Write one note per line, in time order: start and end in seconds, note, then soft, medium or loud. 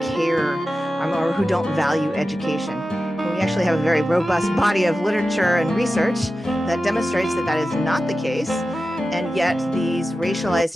0.00 0.35 D3 medium
0.00 0.19 A#3 medium
0.00 0.17 C4 medium
0.00 0.19 F4 soft
0.00 0.20 A4 medium
0.16 0.64 F4 medium
0.37 1.36 C#3 medium
0.37 1.09 F3 medium
0.37 1.09 B3 soft
0.37 1.09 D#4 medium
0.66 1.43 C#4 medium
1.13 1.59 F3 medium
1.13 1.60 B3 medium
1.13 1.60 D#4 medium
1.38 2.37 G#2 medium
1.38 1.68 B3 medium
1.63 2.10 F3 medium
1.63 2.10 B3 medium
1.63 2.16 C#4 medium
1.63 2.10 D#4 medium
2.14 2.89 G3 soft
2.14 2.89 A#3 medium
2.39 3.38 D#3 medium
2.39 2.65 C4 medium
2.67 3.13 D#4 medium
2.90 3.36 G3 soft
2.90 3.37 A#3 soft
2.90 3.37 D4 soft
3.18 3.45 D#4 medium
3.40 4.39 A#2 medium
3.40 4.38 G3 soft
3.40 4.38 A#3 soft
3.40 4.38 D4 medium
3.40 3.70 D4 medium
3.69 3.92 C4 medium
3.94 4.16 C4 medium
4.19 4.71 F4 medium
4.42 5.18 G3 medium
4.42 5.13 A#3 soft
4.42 5.14 F4 soft
4.42 5.14 A4 soft
4.69 5.46 D4 medium
5.18 5.64 G#3 soft
5.18 5.64 A#3 medium
5.18 5.64 E4 medium
5.43 6.41 C3 medium
5.43 5.72 C4 medium
5.68 5.89 G#3 medium
5.68 5.89 A#3 medium
5.68 6.19 A#3 medium
5.68 5.89 E4 medium
5.93 6.40 G#3 soft
5.93 6.40 A#3 soft
5.93 6.40 E4 medium
6.44 7.42 F2 medium
6.44 6.76 E3 soft
6.44 6.77 A3 medium
6.44 6.77 C4 medium
6.44 6.74 C4 medium
6.72 7.21 F4 medium
6.95 7.45 E3 soft
6.95 7.45 A3 soft
6.95 7.45 C4 medium
7.23 7.51 F4 medium
7.46 8.44 C3 medium
7.46 7.75 E4 medium
7.70 8.42 E3 medium
7.70 8.42 A3 medium
7.70 8.42 C4 medium
7.70 8.22 D4 medium
8.46 9.44 F2 medium
8.46 8.79 E3 medium
8.46 8.79 A3 soft
8.46 8.79 C4 medium
8.46 8.75 C4 medium
8.74 9.00 E4 medium
8.97 9.68 E3 soft
8.97 9.69 A3 soft
8.97 9.69 C4 medium
8.97 9.27 D4 medium
9.26 10.25 C4 medium
9.48 10.46 C3 medium
9.72 10.19 E3 medium
9.72 10.19 A3 medium
9.72 10.19 C4 medium
10.22 10.63 E3 medium
10.22 10.63 A3 medium
10.22 10.63 C4 medium
10.48 10.63 F2 medium
10.48 10.63 A3 medium
10.48 10.63 C4 medium
10.48 10.63 E4 medium
10.48 10.63 A4 medium
10.48 10.63 C5 medium